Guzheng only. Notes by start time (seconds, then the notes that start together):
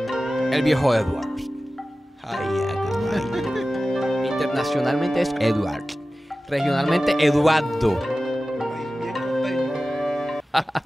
0.08 C3
0.38 G3
0.66 C4
0.94 D4
2.31 G3
3.44 C3
3.74 G3
4.01 C4
4.56 D3
4.87 A#3
5.14 D4
5.42 F4
6.86 D3
8.01 C3
9.15 C3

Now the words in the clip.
el viejo Edward. Ay, a caballo. Internacionalmente es Edward. Regionalmente, Eduardo. Bien costeño, pues.